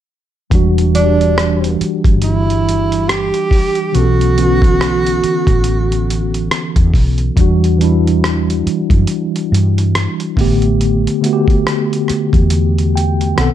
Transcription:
0.50 E1 E3 G3 D4, kick, closed hi-hat
0.55 F#4
0.78 closed hi-hat
0.93 E3 G3 D4, closed hi-hat
0.98 F#4
1.05 G4
1.21 closed hi-hat
1.38 cross-stick, closed hi-hat
1.64 closed hi-hat
1.81 muted fretless electric bass stroke, closed hi-hat
2.04 G1, kick, closed hi-hat
2.22 E4, closed hi-hat
2.50 closed hi-hat
2.69 closed hi-hat
2.92 closed hi-hat
3.09 G4, cross-stick, closed hi-hat
3.34 closed hi-hat
3.51 kick, open hi-hat
3.75 closed hi-hat
3.92 B1 E3 B3 C#4 F#4, closed hi-hat
3.97 A4
4.21 closed hi-hat
4.35 D3 B3 C#4, closed hi-hat
4.40 E3 F#4
4.62 kick, closed hi-hat
4.81 cross-stick, closed hi-hat
5.07 closed hi-hat
5.23 muted fretless electric bass stroke, closed hi-hat
5.47 A1, kick, closed hi-hat
5.64 closed hi-hat
5.92 closed hi-hat
6.10 closed hi-hat
6.34 closed hi-hat
6.51 cross-stick, closed hi-hat
6.76 E2, kick, closed hi-hat
6.94 B1, kick, open hi-hat
7.18 closed hi-hat
7.36 E2 E3 G3 D4, kick, closed hi-hat
7.41 F#4
7.64 closed hi-hat
7.79 E3 G3 D4, closed hi-hat
7.84 E4
8.07 closed hi-hat
8.24 cross-stick, closed hi-hat
8.50 closed hi-hat
8.66 muted fretless electric bass stroke, closed hi-hat
8.90 F#2, kick, closed hi-hat
9.07 closed hi-hat
9.36 closed hi-hat
9.52 G2, closed hi-hat
9.78 closed hi-hat
9.95 cross-stick, closed hi-hat
10.20 closed hi-hat
10.36 A1 D3 A3 B3, kick, open hi-hat
10.41 G4
10.62 closed hi-hat
10.81 closed hi-hat
11.07 closed hi-hat
11.21 D3 A3 B3, closed hi-hat
11.26 F#4
11.33 G4
11.48 kick, closed hi-hat
11.67 cross-stick, closed hi-hat
11.93 closed hi-hat
12.08 muted fretless electric bass stroke, cross-stick, closed hi-hat
12.33 E2, kick, closed hi-hat
12.50 closed hi-hat
12.78 closed hi-hat
12.96 G5, closed hi-hat
13.21 closed hi-hat
13.36 B1 D#3 B3 C4 F#5, cross-stick, closed hi-hat
13.41 A4

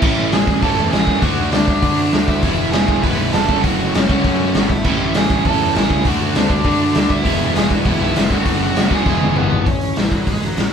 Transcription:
Already playing: E4 E5
0.02 A1 A2 E3 A3 C#4 E4, kick, crash
0.20 A1
0.32 A1 G#4 G#5, snare, open hi-hat
0.47 A1, kick
0.62 A1 A2 E3 A3 C#4 E4 A4 A5, kick, open hi-hat
0.79 E2
0.91 A1 G#4 G#5, snare, open hi-hat
1.07 F#2, kick
1.21 D2 D3 A3 D4 F#4 F#5, kick, open hi-hat
1.40 D2
1.51 D2 D4 D5, snare, open hi-hat
1.68 D2, kick
1.82 D3 A3 D4, kick, open hi-hat
1.86 F#4
2.12 D2, snare, open hi-hat
2.28 E4 E5, kick
2.42 E1 E3 G#3 B3, kick, open hi-hat
2.47 E4
2.59 E1
2.72 E1 G#4 G#5, snare, open hi-hat
2.88 E1, kick
3.04 E1 E3 G#3 B3 E4 B4 B5, kick, open hi-hat
3.18 B1
3.33 E1 A4 A5, snare, open hi-hat
3.49 F#1 F#3 A3 C#4 F#4, kick
3.62 F#1 F#4 F#5, kick, open hi-hat
3.80 F#1
3.94 F#1 C#4 C#5, snare, open hi-hat
4.09 F#1 F#3 A3 C#4 F#4, kick
4.24 F#2, kick, open hi-hat
4.54 G#1, snare, open hi-hat
4.70 E4 E5, kick
4.84 A1 A2 E3 A3 C#4, kick, crash
4.89 E4
5.00 A1
5.14 A1 G#4 G#5, snare, open hi-hat
5.30 A1, kick
5.45 A1 A2 E3 A3 C#4 A4 A5, kick, open hi-hat
5.49 E4
5.61 E2
5.75 A1 G#4 G#5, snare, open hi-hat
5.90 C#2, kick
6.05 D2 D3 A3 D4 F#4 F#5, kick, open hi-hat
6.22 D2
6.35 D2 D4 D5, snare, open hi-hat
6.50 D2, kick
6.64 D3 A3 D4 F#4, kick, open hi-hat
6.95 D2, snare, open hi-hat
7.09 E4 E5, kick
7.23 E1 E3 G#3 B3 E4, kick, open hi-hat
7.41 E1
7.53 E1 G#4 G#5, snare, open hi-hat
7.70 E1 F#4 F#5, kick
7.85 E1 E3 G#3 B3 E4, kick, open hi-hat
7.89 E5
8.00 B1 E4 E5
8.16 F1, snare, open hi-hat
8.30 F#1 F#3 A3 C#4 F#4, kick
8.34 F#4 F#5
8.46 F#1, kick, open hi-hat
8.59 F#1 F#4
8.64 F#5
8.75 F#1, snare, open hi-hat
8.90 F#1 F#3 A3 C#4 F#4 G#4 G#5, kick
9.05 E1 E3 G#3 B3 E4, kick, snare
9.21 high tom
9.35 G#1 B3 B4, mid tom
9.51 floor tom
9.66 A1 C#4 C#5, kick, open hi-hat
9.81 A1, open hi-hat
9.96 A1 E3 E4, snare, open hi-hat
10.11 A1 F#3 F#4, kick, open hi-hat
10.27 A1 G#3 G#4, kick, open hi-hat
10.42 A1 F#3 F#4, open hi-hat
10.56 A1, snare, open hi-hat

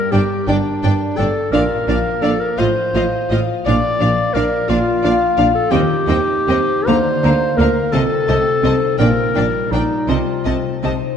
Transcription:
Already playing: G2 G3 D4 A#4 D5
0.11 G1 G2 D4 G4 A#4 D5 G5
0.48 G1 G2 D4 G4 D5 G5
0.83 G1 G2 D4 D5 G5
1.17 G1 G2 D4 G4 A4 D5 G5
1.52 A#1 A#2 D4 A#4 D5 F5
1.87 A#1 A#2 F3 D4 D5 F5
2.22 A#1 A#2 D4 A4 A#4 D5 F5
2.40 A#4
2.58 A1 A2 F4 C5 D#5 F5
2.94 A1 A2 F3 F4 D#5 F5
3.30 A1 A2 F4 D#5 F5
3.65 A#1 A#2 D4 D5 F5
4.00 A#1 A#2 F3 D4 D5 F5
4.33 A#1 A#2 D4 A#4 D5 F5
4.69 A#1 A#2 D4 F4 D5 F5
5.04 A#1 A#2 D4 D5 F5
5.37 A#1 A#2 D4 F4 D5 F5
5.55 A4
5.71 D#2 D#3 C4 G4 D#5 G5
6.07 D#2 D#3 C4 D#4 D#5 G5
6.47 D#2 D#3 C4 D#4 C5 D#5 G5
6.86 D2 D3 A#3 C5 F5 A#5
7.23 D2 D3 A#3 F5 A#5
7.57 D2 D3 A#3 F4 A#4 F5 A#5
7.92 C2 C3 C4 A4 D#5 A5
8.28 C2 C3 A3 C4 D#5 A5
8.63 C2 C3 C4 D#4 C5 D#5 A5
8.98 A#1 A#2 D4 A#4 D5 G5
9.34 A#1 A#2 G3 D4 D5 G5
9.71 A#1 A#2 D4 D#4 D5 G5
10.08 C2 C3 C4 F4 D#5 A5
10.45 C2 C3 A3 C4 D#5 A5
10.83 C2 C3 C4 D#4 C5 D#5 A5

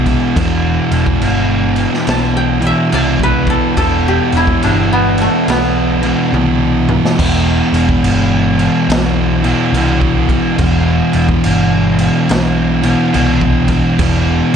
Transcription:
Already playing: C2 E2 B2 E3 A3 B3 D4
0.06 kick, crash
0.35 E1 E2 B2 E3, kick, crash
0.91 E1, crash
1.06 kick
1.21 G1, crash
1.76 crash
1.94 snare
2.07 B1 A5, snare, crash
2.37 G5
2.61 E2 B2 E3, crash
2.67 E5
2.91 C2 E2 B2 E3 D5, crash
3.20 B4, kick
3.47 A4, kick, crash
3.76 E1 E2 B2 E3 A4, kick, crash
4.08 G4
4.32 E1, crash
4.37 E4
4.47 kick
4.63 G1 D4, crash
4.93 B3
5.18 A3, crash
5.48 B1 B3, snare, crash
6.02 E2 B2 E3, crash
6.33 C2 E2 B2, high tom
6.37 E3
6.89 mid tom
7.05 snare
7.18 E1 E2 B2 E3, kick, crash
7.72 E1, crash
7.89 kick
8.03 G1, crash
8.59 crash
8.88 B1, snare, crash
9.43 E2 B2 E3, crash
9.72 C2 E2 B2, crash
9.77 E3
10.01 kick
10.29 kick, crash
10.58 E1 E2 B2 E3, kick, crash
11.13 E1, crash
11.29 kick
11.44 G1, crash
11.99 crash
12.29 B1, snare, crash
12.83 E2 B2 E3, crash
13.14 C2 E2 B2 E3, crash
13.41 kick
13.68 kick, crash
13.99 E1 E2 B2 E3, kick, crash

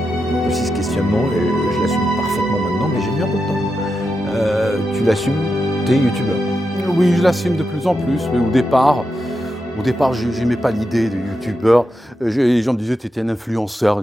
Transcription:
Already playing: E2 B2 G#3 B3 F#4 B4 E5 F#5
0.08 G#4
0.34 B4
0.62 F#4
0.88 E2 B5
1.15 B2
1.40 G#3
1.65 B4
1.91 F#5
2.17 G#4
2.42 B4
2.70 F#4
2.78 G2 B3
2.87 G4
2.91 D5
2.95 G2 B3 G4 A5
3.22 D3
3.50 G3
3.77 B4
4.06 G5
4.35 G4
4.64 B4
4.94 G4
5.23 G2
5.51 D3
5.82 G3
6.16 B4
6.48 G5
6.83 G4
7.20 B4
7.58 G4
7.92 E2 G#3 E5
7.96 E3 F#4
8.01 E3
8.05 G#3
8.13 F#4
8.19 B4 E5
8.27 F#5

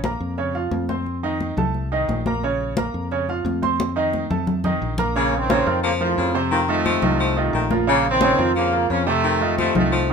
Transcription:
Already playing: A#1
0.04 A#3 A#4 A#5, high conga
0.20 F2
0.38 C#3 C#4 C#5, high conga
0.55 F3 F4 F5, high conga
0.71 F2, high conga
0.89 C4 C5 C6, high conga
1.06 high conga
1.23 D#3 D#4 D#5, high conga
1.41 high conga
1.57 C2 A3 A4 A5, high conga, low conga
1.74 high conga
1.92 D#3 D#4 D#5, high conga
2.08 A#1, high conga
2.26 A#3 A#4 A#5, high conga
2.43 C#3 C#4 C#5, high conga
2.61 high conga
2.77 A#3 A#4 A#5, high conga
2.94 F2
3.11 C#3 C#4 C#5, high conga
3.29 F3 F4 F5, high conga
3.45 F2, high conga
3.62 C4 C5 C6, high conga
3.80 high conga
3.96 D#3 D#4 D#5
4.13 high conga
4.30 F2 A3 A4 A5, low conga
4.47 low conga
4.64 D#3 D#4 D#5, low conga
4.82 A#1
4.98 A#3 A#4 A#5, low conga
5.15 C#3 A#3 C#4 C#5, high conga
5.33 high conga
5.38 D#3 C4
5.50 A#2 C#3 C#4 C#5, high conga
5.67 F2 F3 F4 A#4, high conga
5.83 C#3 F3 A#3, high conga
6.00 A2 F3 F4 A#4, high conga
6.17 F2 C#3, high conga
6.34 C3 C4 C5, high conga
6.51 A2 D#3 F3, high conga
6.68 C3 D#3 A3 D#4 F4, high conga
6.85 F3, high conga
7.02 C2 D#3 D#4 F4, high conga, low conga
7.19 F3, high conga
7.36 D#3 D#4 F4, high conga
7.53 A#1 D#3, high conga
7.71 F3 F4 A#4, high conga
7.87 C#3 A#3 C#4 C#5, high conga
8.05 high conga
8.11 D#3 C4
8.21 A#2 C#3 C#4 C#5, high conga
8.38 F2 F3 F4 A#4, high conga
8.55 C#3 F3 A#3, high conga
8.72 F3 F4 A#4, high conga
8.90 F2 C#3 F3 C#4, high conga
9.07 C3 A3 C4 C5, high conga
9.24 D#3, high conga
9.41 D#3 D#4 F4, high conga
9.58 C3 F3 A3, high conga
9.75 C2 C3 D#3 A3 D#4 F4, high conga, low conga
9.92 F3, high conga
10.10 D#3, high conga

